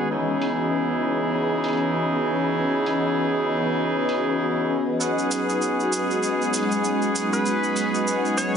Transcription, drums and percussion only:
0.42 open hi-hat medium
1.64 open hi-hat medium
1.68 open hi-hat soft
1.73 open hi-hat soft
1.77 open hi-hat soft
2.86 open hi-hat medium
4.09 open hi-hat medium
5.01 shaker soft
5.18 shaker soft
5.31 open hi-hat medium
5.31 shaker medium
5.49 shaker soft
5.62 shaker medium
5.80 shaker soft
5.93 shaker medium
6.11 shaker soft
6.23 shaker soft
6.42 shaker soft
6.54 open hi-hat medium
6.54 shaker medium
6.57 open hi-hat soft
6.60 open hi-hat soft
6.63 open hi-hat soft
6.69 open hi-hat soft
6.69 shaker soft
6.84 shaker soft
7.02 shaker soft
7.16 shaker medium
7.33 shaker soft
7.46 shaker soft
7.64 shaker soft
7.76 open hi-hat medium
7.76 shaker medium
7.95 shaker soft
8.07 shaker soft
8.25 shaker soft
8.38 shaker medium

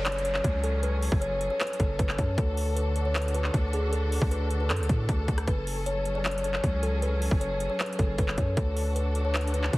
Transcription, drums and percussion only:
0.06 clap loud
0.06 closed hi-hat soft
0.12 closed hi-hat medium
0.18 closed hi-hat medium
0.25 closed hi-hat medium
0.34 clap medium
0.44 kick loud
0.44 closed hi-hat medium
0.64 closed hi-hat medium
0.83 closed hi-hat medium
1.02 open hi-hat medium
1.12 kick loud
1.22 closed hi-hat medium
1.41 closed hi-hat medium
1.60 clap loud
1.60 closed hi-hat soft
1.67 closed hi-hat medium
1.73 closed hi-hat medium
1.80 kick loud
1.80 closed hi-hat medium
1.99 kick medium
1.99 closed hi-hat medium
2.09 clap medium
2.18 kick medium
2.18 closed hi-hat medium
2.38 kick loud
2.38 closed hi-hat medium
2.57 open hi-hat medium
2.77 closed hi-hat medium
2.96 closed hi-hat medium
3.15 clap loud
3.15 closed hi-hat soft
3.22 closed hi-hat medium
3.28 closed hi-hat medium
3.35 closed hi-hat medium
3.44 clap medium
3.54 kick loud
3.54 closed hi-hat medium
3.73 closed hi-hat medium
3.93 closed hi-hat medium
4.12 open hi-hat medium
4.22 kick loud
4.31 closed hi-hat medium
4.51 closed hi-hat medium
4.70 clap loud
4.70 closed hi-hat soft
4.76 closed hi-hat medium
4.83 closed hi-hat medium
4.89 kick loud
4.89 closed hi-hat medium
5.09 kick medium
5.09 closed hi-hat medium
5.28 kick medium
5.28 closed hi-hat soft
5.38 cross-stick medium
5.38 closed hi-hat medium
5.47 kick loud
5.47 closed hi-hat medium
5.67 open hi-hat medium
5.86 closed hi-hat medium
6.05 closed hi-hat medium
6.25 clap loud
6.25 closed hi-hat soft
6.31 closed hi-hat medium
6.38 closed hi-hat medium
6.44 closed hi-hat medium
6.54 clap medium
6.64 kick medium
6.64 closed hi-hat medium
6.83 closed hi-hat medium
7.02 closed hi-hat medium
7.22 open hi-hat medium
7.31 kick loud
7.41 closed hi-hat medium
7.60 closed hi-hat medium
7.80 clap loud
7.80 closed hi-hat soft
7.86 closed hi-hat medium
7.93 closed hi-hat medium
7.99 kick loud
7.99 closed hi-hat medium
8.18 kick medium
8.18 closed hi-hat medium
8.28 clap medium
8.38 kick medium
8.38 closed hi-hat medium
8.57 kick loud
8.57 closed hi-hat medium
8.77 open hi-hat medium
8.96 closed hi-hat medium
9.15 closed hi-hat medium
9.35 clap loud
9.35 closed hi-hat soft
9.41 closed hi-hat medium
9.47 closed hi-hat medium
9.54 closed hi-hat medium
9.63 clap medium
9.73 kick loud
9.73 closed hi-hat medium

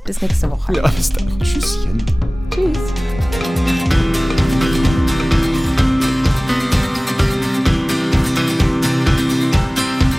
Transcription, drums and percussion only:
0.30 kick loud
0.30 closed hi-hat medium
0.44 low bongo medium
0.74 cross-stick loud
0.74 closed hi-hat medium
0.88 low bongo soft
0.97 closed hi-hat medium
0.97 low bongo soft
1.11 closed hi-hat soft
1.19 closed hi-hat medium
1.41 kick loud
1.55 closed hi-hat medium
1.63 cross-stick medium
1.63 closed hi-hat medium
1.99 closed hi-hat soft
2.07 kick loud
2.07 closed hi-hat medium
2.22 low bongo medium
2.52 cross-stick loud
2.52 closed hi-hat medium
2.66 low bongo soft
2.74 closed hi-hat medium
2.74 low bongo soft
2.88 closed hi-hat soft
2.96 closed hi-hat medium
3.19 kick loud
3.32 closed hi-hat medium
3.41 cross-stick loud
3.41 closed hi-hat medium
3.55 kick loud
3.77 closed hi-hat soft
3.86 kick loud
3.86 closed hi-hat medium
4.00 low bongo medium
4.30 cross-stick loud
4.30 closed hi-hat medium
4.44 low bongo soft
4.53 closed hi-hat medium
4.53 low bongo soft
4.66 closed hi-hat soft
4.75 closed hi-hat medium
4.97 kick loud
5.11 closed hi-hat medium
5.20 cross-stick loud
5.20 closed hi-hat medium
5.56 closed hi-hat soft
5.64 kick loud
5.64 closed hi-hat medium
5.78 low bongo medium
6.08 cross-stick loud
6.08 closed hi-hat medium
6.22 low bongo soft
6.31 closed hi-hat medium
6.31 low bongo soft
6.45 closed hi-hat soft
6.53 closed hi-hat medium
6.75 kick loud
6.89 closed hi-hat medium
6.97 cross-stick loud
6.97 closed hi-hat medium
7.11 kick loud
7.33 closed hi-hat soft

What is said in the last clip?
Bis nächste Woche. Ja, bis dann. Tschüsschen. Tschüss.